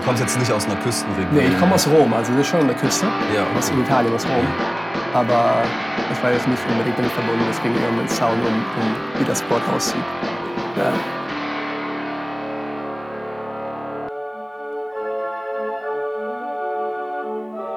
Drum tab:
CC |--------|--------|x-------|--------|
RD |--------|--------|-xxxxxxx|xxxxxxxx|
HH |--------|--------|--------|--------|
SD |--------|--------|o-o-o-o-|o-o-o-o-|
BD |--------|--------|o---o---|o---o---|

CC |x-------|--------|--------|--------|
RD |-xxxxxxx|xxxxxxx-|--------|--------|
HH |--------|--------|o-o-o-o-|o-o-o-o-|
SD |o-o-o-o-|o-o-o-oo|o-o-o-o-|o-o-o-o-|
BD |o---o---|o---o---|o--ooo--|o--ooo--|

CC |x-------|--------|
RD |--------|--------|
HH |--------|--------|
SD |--------|--------|
BD |o-------|--------|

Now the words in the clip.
kommst jetzt nicht aus einer Küstenregion? Nee, ich komme aus Rom, also das ist schon an der Küste. Ja, okay. Aus Italien, aus Rom. Ja. Aber es war jetzt nicht unbedingt damit verbunden, es ging eher um den Sound und um, um wie das Board aussieht. Okay. Ja.